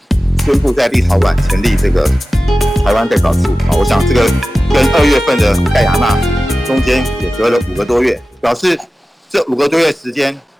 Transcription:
0.11 analog synth bass F1, kick, shaker
0.39 cajon slap, shaker
0.54 analog synth bass F1, kick, shaker
0.67 shaker
0.94 analog synth bass F2, kick, shaker
1.09 cajon slap, shaker
1.22 analog synth bass F1, cross-stick, shaker
1.38 cajon bass
1.50 low woodblock, shaker
1.65 analog synth bass F1, cajon bass, cajon slap, shaker
1.78 shaker
2.05 analog synth bass C2, cajon slap, shaker
2.21 shaker
2.33 analog synth bass F1, nylon-string guitar F4, kick, shaker
2.48 nylon-string guitar G#4
2.61 nylon-string guitar G#4, cajon slap, shaker
2.76 analog synth bass F1, kick, shaker
2.89 nylon-string guitar A#4, shaker
3.16 analog synth bass F2, kick, shaker
3.32 cajon slap, shaker
3.44 analog synth bass F1, kick, cross-stick, shaker
3.60 cajon slap
3.72 nylon-string guitar G#4, kick, shaker
3.87 analog synth bass F1, shaker
4.00 nylon-string guitar F4, shaker
4.15 nylon-string guitar C4, cajon slap
4.28 analog synth bass C2, nylon-string guitar A#4, cajon slap, shaker
4.43 low woodblock, shaker
4.55 analog synth bass F1, ambient pad D#4, nylon-string guitar F4, kick, shaker
4.70 nylon-string guitar G#4
4.76 ambient pad G#4
4.83 nylon-string guitar G#4, kamancheh A#4, cajon slap, shaker
4.98 analog synth bass F1, kick, shaker
5.11 nylon-string guitar A#4, shaker
5.18 ambient pad C#6
5.39 analog synth bass F2, kick, shaker
5.54 cajon slap, shaker
5.66 analog synth bass F1, kamancheh G5, cross-stick, shaker
5.81 cajon bass
5.94 nylon-string guitar G#4, low woodblock, shaker
6.09 analog synth bass F1, cajon bass, cajon slap, shaker
6.22 nylon-string guitar F4, kamancheh F5, shaker
6.37 nylon-string guitar C4
6.49 analog synth bass C2, nylon-string guitar A#4, kamancheh D#5, cajon slap, shaker
6.66 shaker
6.77 analog synth bass F1, nylon-string guitar F4, kick, shaker
6.92 nylon-string guitar G#4
7.05 nylon-string guitar G#4, cajon slap, shaker
7.20 analog synth bass F1, kick, shaker
7.33 nylon-string guitar A#4, shaker
7.61 analog synth bass F2, kick, shaker
7.75 cajon bass, cajon slap, shaker
7.88 analog synth bass C2, kick, cross-stick, shaker
8.03 cajon slap
8.16 nylon-string guitar G#4, kick, shaker
8.31 analog synth bass C2, shaker
8.44 nylon-string guitar F4, shaker
8.59 nylon-string guitar C4, cajon slap
8.71 analog synth bass F1, nylon-string guitar A#4, cajon slap, shaker
8.87 low woodblock, shaker

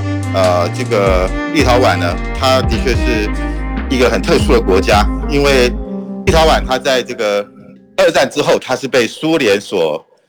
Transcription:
Already playing: 808-style bass G2, ambient pad F4 A#4 G5
0.02 cello D4
0.23 cello C4, closed hi-hat
0.44 snare, clap, closed hi-hat
0.54 cello A#3
0.65 808-style bass A#2
0.76 cello C4, closed hi-hat
0.81 closed hi-hat
0.86 cello A#3, closed hi-hat
0.91 closed hi-hat
1.06 808-style bass F1, kick, closed hi-hat
1.27 cello D4, closed hi-hat
1.59 808-style bass G2, cello A#3, kick, closed hi-hat
1.68 cello D4
1.90 cello C4, closed hi-hat
2.10 808-style bass F1, cello A#3, closed hi-hat
2.18 closed hi-hat
2.24 closed hi-hat
2.37 808-style bass G2
2.42 closed hi-hat
2.52 cello G3
2.63 808-style bass F1, kick
2.73 808-style bass G1, cello G3, kick, snare, clap, closed hi-hat
2.94 808-style bass G#1, ambient pad C4 G#4, cello D#4, kick, closed hi-hat
3.15 808-style bass G#1
3.26 cello C4, closed hi-hat
3.35 cello D4
3.56 cello C4, closed hi-hat
3.77 808-style bass C2, snare, clap, closed hi-hat
3.88 cello A#3
4.09 808-style bass G#1, cello C4, closed hi-hat
4.14 closed hi-hat
4.19 cello G#3, closed hi-hat
4.24 closed hi-hat
4.40 808-style bass G#1, kick, closed hi-hat
4.61 cello C4, closed hi-hat
4.72 808-style bass D#2
4.81 808-style bass G#1
4.92 808-style bass G#1, cello G#3, kick, closed hi-hat
5.02 cello C4
5.23 cello A#3, cross-stick, closed hi-hat
5.43 cello G#3, closed hi-hat
5.76 snare, closed hi-hat
5.86 cello G3
6.07 cello G3
6.27 808-style bass G1, cello G3, kick, floor tom, crash

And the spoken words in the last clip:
呃，这个立陶宛呢，它的确是一个很特殊的国家，因为立陶宛它在这个二战之后，它是被苏联所